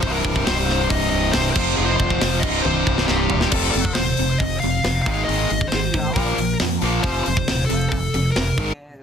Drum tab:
CC |--------------x-|------x---------|x---------------|----------------|
HH |o---o---o---o---|----o-----------|--o-o-o-o-o-o-o-|o-o-o---o-o-o-o-|
SD |----o-o-----o---|----o------oo--o|----o-------o---|----o-------o---|
T1 |----------------|--------o-------|----------------|----------------|
FT |----------------|--------------o-|----------------|----------------|
BD |o-oo----o-----o-|--oo--o---o-----|o--o----o-----o-|---o--o-o-------|

CC |----------------|
HH |o-o-o-o-o-o-o---|
SD |----o-------o---|
T1 |----------------|
FT |----------------|
BD |o--o----o-----o-|